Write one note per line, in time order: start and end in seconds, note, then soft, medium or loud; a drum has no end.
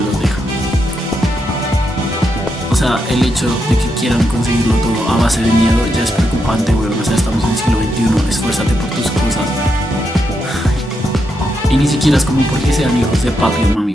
0.00 0.14 B2 medium
0.00 0.14 G3 medium
0.00 0.47 G3 medium
0.00 0.14 A3 medium
0.00 0.14 F#4 medium
0.00 0.47 F#4 medium
0.00 0.47 A4 medium
0.00 4.66 B4 medium
0.13 0.21 G1 medium
0.13 shaker medium
0.24 kick loud
0.24 snare loud
0.24 shaker medium
0.37 0.68 C2 medium
0.37 0.70 D3 medium
0.37 0.71 F#3 medium
0.37 0.71 B3 medium
0.37 0.71 E4 medium
0.37 cross-stick medium
0.37 shaker medium
0.47 0.57 G4 medium
0.47 2.69 D5 medium
0.47 2.70 E5 medium
0.47 2.69 F#5 medium
0.47 open hi-hat loud
0.62 0.69 G4 medium
0.62 shaker medium
0.73 1.08 D3 medium
0.73 1.08 F#3 medium
0.73 1.08 B3 medium
0.73 1.09 E4 medium
0.73 kick loud
0.73 shaker medium
0.88 snare soft
0.88 shaker soft
0.98 cross-stick medium
0.98 open hi-hat loud
1.12 1.20 C2 loud
1.12 1.24 D3 medium
1.12 1.24 F#3 medium
1.12 1.25 B3 medium
1.12 1.25 E4 loud
1.12 shaker medium
1.22 1.43 D4 medium
1.22 kick loud
1.22 snare loud
1.22 shaker medium
1.37 1.45 C2 medium
1.37 cross-stick medium
1.37 shaker medium
1.47 1.74 C2 medium
1.47 1.62 D3 medium
1.47 1.63 F#3 medium
1.47 1.63 B3 medium
1.47 1.63 E4 loud
1.47 open hi-hat loud
1.61 1.81 D4 medium
1.61 shaker medium
1.72 1.91 G1 medium
1.72 kick loud
1.72 shaker medium
1.85 1.95 D3 medium
1.85 1.95 F#3 medium
1.85 1.95 B3 medium
1.85 1.95 E4 medium
1.85 shaker soft
1.97 2.07 C2 medium
1.97 2.12 D3 medium
1.97 2.12 F#3 medium
1.97 2.12 B3 medium
1.97 2.12 E4 medium
1.97 open hi-hat loud
2.11 2.19 E2 medium
2.11 2.18 G4 medium
2.11 shaker medium
2.21 2.30 G4 medium
2.21 kick loud
2.21 snare loud
2.21 shaker medium
2.35 2.47 G2 loud
2.35 2.69 D3 medium
2.35 2.69 F#3 medium
2.35 2.69 B3 medium
2.35 2.69 E4 medium
2.35 shaker medium
2.47 2.57 C3 medium
2.47 open hi-hat loud
2.60 2.68 E2 medium
2.60 shaker medium
2.71 2.81 G1 loud
2.71 3.07 B2 medium
2.71 3.07 G3 medium
2.71 4.68 G3 medium
2.71 3.07 A3 medium
2.71 4.68 F#4 medium
2.71 3.07 F#4 loud
2.71 4.68 A5 medium
2.71 kick loud
2.71 shaker medium
2.86 shaker soft
2.97 cross-stick medium
2.97 open hi-hat loud
3.10 3.18 G1 loud
3.10 3.23 B2 loud
3.10 3.23 G3 medium
3.10 3.23 A3 medium
3.10 3.23 F#4 loud
3.10 shaker medium
3.21 kick loud
3.21 snare loud
3.21 shaker medium
3.35 3.43 G1 medium
3.35 cross-stick medium
3.35 shaker medium
3.46 3.56 G1 medium
3.46 3.61 B2 medium
3.46 3.61 G3 medium
3.46 3.61 A3 medium
3.46 3.61 F#4 loud
3.46 open hi-hat loud
3.59 3.79 A4 medium
3.59 shaker medium
3.71 3.80 G1 loud
3.71 kick loud
3.71 shaker medium
3.84 3.92 D2 loud
3.84 3.93 B2 medium
3.84 3.94 G3 medium
3.84 3.94 A3 medium
3.84 3.94 F#4 medium
3.84 shaker medium
3.96 4.10 B2 medium
3.96 4.11 G3 medium
3.96 4.11 A3 medium
3.96 4.11 F#4 loud
3.96 open hi-hat loud
4.09 4.17 G1 medium
4.09 shaker medium
4.20 kick loud
4.20 snare loud
4.20 shaker medium
4.34 4.65 G1 medium
4.34 4.67 B2 medium
4.34 4.67 G3 medium
4.34 4.68 A3 medium
4.34 4.68 F#4 medium
4.34 cross-stick medium
4.34 shaker medium
4.45 4.54 G4 medium
4.45 open hi-hat loud
4.59 4.66 G4 medium
4.59 shaker medium
4.69 5.05 E3 medium
4.69 5.05 G3 medium
4.69 5.05 D4 medium
4.69 6.66 E4 medium
4.69 5.05 F#4 loud
4.69 4.90 A4 medium
4.69 6.66 D5 medium
4.69 6.66 E5 medium
4.69 6.66 F#5 medium
4.69 kick loud
4.69 shaker medium
4.83 snare soft
4.83 shaker soft
4.95 cross-stick medium
4.95 open hi-hat loud
5.08 5.16 E2 loud
5.08 5.21 E3 medium
5.08 5.21 G3 medium
5.08 5.21 D4 medium
5.08 5.22 F#4 loud
5.08 shaker medium
5.19 kick loud
5.19 snare loud
5.19 shaker medium
5.33 5.41 E2 medium
5.33 cross-stick medium
5.33 shaker medium
5.44 5.69 E2 medium
5.44 5.59 E3 medium
5.44 5.59 G3 medium
5.44 5.59 D4 medium
5.44 5.94 E4 medium
5.44 5.60 F#4 loud
5.44 open hi-hat loud
5.58 shaker medium
5.69 5.87 D2 medium
5.69 kick loud
5.69 shaker medium
5.82 5.92 E3 medium
5.82 5.92 G3 medium
5.82 5.92 D4 medium
5.82 5.92 F#4 medium
5.82 shaker soft
5.94 6.04 E2 medium
5.94 open hi-hat loud
6.08 6.16 G2 medium
6.08 shaker medium
6.18 kick loud
6.18 snare loud
6.18 shaker medium
6.32 6.45 D2 loud
6.32 6.54 E3 medium
6.32 6.54 G3 medium
6.32 6.54 D4 medium
6.32 6.55 F#4 medium
6.32 shaker soft
6.43 6.53 E1 medium
6.43 open hi-hat loud
6.58 6.65 G2 medium
6.58 shaker medium
6.68 6.78 G1 loud
6.68 7.03 B2 medium
6.68 8.40 G3 medium
6.68 7.03 G3 medium
6.68 7.04 A3 medium
6.68 8.40 F#4 medium
6.68 7.04 F#4 loud
6.68 12.59 B4 medium
6.68 8.40 A5 medium
6.68 kick loud
6.68 shaker medium
6.82 shaker soft
6.92 cross-stick medium
6.92 open hi-hat loud
7.06 7.15 G1 loud
7.06 7.19 B2 medium
7.06 7.19 G3 medium
7.06 7.20 A3 medium
7.06 7.20 F#4 loud
7.06 shaker medium
7.18 kick loud
7.18 snare loud
7.18 shaker medium
7.31 7.39 G1 medium
7.31 cross-stick medium
7.31 shaker soft
7.42 7.52 G1 medium
7.42 7.57 B2 medium
7.42 7.57 G3 medium
7.42 7.58 A3 medium
7.42 7.58 F#4 loud
7.42 open hi-hat loud
7.56 7.76 A4 loud
7.56 shaker medium
7.67 7.77 G1 loud
7.67 kick loud
7.67 shaker medium
7.80 7.89 D2 loud
7.80 7.90 B2 medium
7.80 7.90 G3 medium
7.80 7.90 A3 medium
7.80 7.90 F#4 medium
7.80 shaker soft
7.92 8.07 B2 medium
7.92 8.07 G3 medium
7.92 8.07 A3 medium
7.92 8.07 F#4 loud
7.92 open hi-hat loud
8.06 8.14 G1 medium
8.06 shaker medium
8.17 kick loud
8.17 snare loud
8.17 shaker medium
8.30 8.62 C2 medium
8.30 8.64 D3 medium
8.30 8.64 F#3 medium
8.30 8.64 B3 medium
8.30 8.64 E4 medium
8.30 cross-stick medium
8.30 shaker soft
8.41 8.50 G4 medium
8.41 10.63 D5 medium
8.41 10.62 E5 medium
8.41 10.63 F#5 medium
8.41 open hi-hat loud
8.55 8.63 G4 medium
8.55 shaker medium
8.66 9.01 D3 medium
8.66 9.02 F#3 medium
8.66 9.02 B3 medium
8.66 9.02 E4 medium
8.66 kick loud
8.66 shaker medium
8.80 snare soft
8.80 shaker soft
8.92 cross-stick medium
8.92 open hi-hat loud
9.04 9.13 C2 loud
9.04 9.17 D3 loud
9.04 9.18 F#3 medium
9.04 9.18 B3 medium
9.04 9.18 E4 loud
9.04 shaker medium
9.16 9.37 D4 medium
9.16 kick loud
9.16 snare loud
9.16 shaker medium
9.30 9.38 C2 medium
9.30 cross-stick medium
9.30 shaker soft
9.41 9.67 C2 medium
9.41 9.56 D3 loud
9.41 9.56 F#3 medium
9.41 9.56 B3 medium
9.41 9.56 E4 loud
9.41 open hi-hat loud
9.54 9.74 D4 medium
9.54 shaker medium
9.66 9.84 G1 medium
9.66 kick loud
9.66 shaker medium
9.79 9.88 D3 medium
9.79 9.88 F#3 medium
9.79 9.88 B3 medium
9.79 9.89 E4 medium
9.79 shaker medium
9.90 10.00 C2 medium
9.90 10.05 D3 medium
9.90 10.05 F#3 medium
9.90 10.06 B3 medium
9.90 10.06 E4 medium
9.90 open hi-hat loud
10.04 10.12 E2 medium
10.04 10.11 G4 medium
10.04 shaker medium
10.15 10.24 G4 medium
10.15 kick loud
10.15 snare loud
10.15 shaker medium
10.28 10.40 G2 loud
10.28 10.62 D3 medium
10.28 10.62 F#3 medium
10.28 10.63 B3 medium
10.28 10.63 E4 medium
10.28 shaker soft
10.40 10.50 C3 medium
10.40 open hi-hat loud
10.54 10.62 E2 medium
10.54 shaker medium
10.65 10.75 G1 loud
10.65 11.00 B2 medium
10.65 12.61 G3 medium
10.65 11.00 G3 medium
10.65 11.00 A3 medium
10.65 12.61 F#4 medium
10.65 11.01 F#4 loud
10.65 12.61 A5 medium
10.65 kick loud
10.65 shaker medium
10.79 shaker medium
10.90 cross-stick medium
10.90 open hi-hat loud
11.03 11.12 G1 loud
11.03 11.16 B2 medium
11.03 11.16 G3 medium
11.03 11.16 A3 medium
11.03 11.16 F#4 loud
11.03 shaker medium
11.15 kick loud
11.15 snare loud
11.15 shaker medium
11.29 11.36 G1 medium
11.29 cross-stick medium
11.29 shaker soft
11.39 11.49 G1 medium
11.39 11.54 B2 loud
11.39 11.54 G3 medium
11.39 11.54 A3 medium
11.39 11.55 F#4 loud
11.39 open hi-hat loud
11.53 11.73 A4 medium
11.53 shaker medium
11.64 11.74 G1 loud
11.64 kick loud
11.64 shaker medium
11.77 11.86 D2 loud
11.77 11.87 B2 medium
11.77 11.87 G3 medium
11.77 11.87 A3 medium
11.77 11.87 F#4 medium
11.77 shaker soft
11.89 12.04 B2 medium
11.89 12.04 G3 medium
11.89 12.04 A3 medium
11.89 12.04 F#4 loud
11.89 open hi-hat loud
12.03 12.11 G1 medium
12.03 shaker medium
12.14 kick loud
12.14 snare loud
12.14 shaker medium
12.27 12.58 G1 medium
12.27 12.61 B2 medium
12.27 12.61 G3 medium
12.27 12.61 A3 medium
12.27 12.61 F#4 medium
12.27 cross-stick medium
12.27 shaker medium
12.38 12.47 G4 medium
12.38 open hi-hat loud
12.51 12.59 G4 medium
12.51 shaker medium
12.62 12.98 E3 medium
12.62 12.99 G3 medium
12.62 12.99 D4 medium
12.62 13.76 E4 medium
12.62 12.99 F#4 loud
12.62 12.83 A4 medium
12.62 13.76 D5 medium
12.62 13.76 E5 medium
12.62 13.76 F#5 medium
12.62 kick loud
12.62 shaker medium
12.77 snare soft
12.77 shaker medium
12.89 cross-stick medium
12.89 open hi-hat loud
13.02 13.10 E2 loud
13.02 13.14 E3 medium
13.02 13.15 G3 medium
13.02 13.15 D4 medium
13.02 13.15 F#4 loud
13.02 shaker medium
13.13 kick loud
13.13 snare loud
13.13 shaker medium
13.27 13.35 E2 medium
13.27 cross-stick medium
13.27 shaker soft
13.37 13.63 E2 medium
13.37 13.52 E3 loud
13.37 13.53 G3 medium
13.37 13.53 D4 medium
13.37 13.76 E4 medium
13.37 13.53 F#4 loud
13.37 open hi-hat loud
13.52 shaker medium
13.63 13.76 D2 medium
13.63 kick loud
13.63 reverse cymbal medium
13.63 shaker medium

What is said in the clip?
los deja. O sea, el hecho de que quieran conseguirlo todo a base de miedo ya es preocupante, weón. O sea, estamos en el siglo XXI, esfuérzate por tus cosas. Y ni siquiera es como porque sean hijos de papi o mami,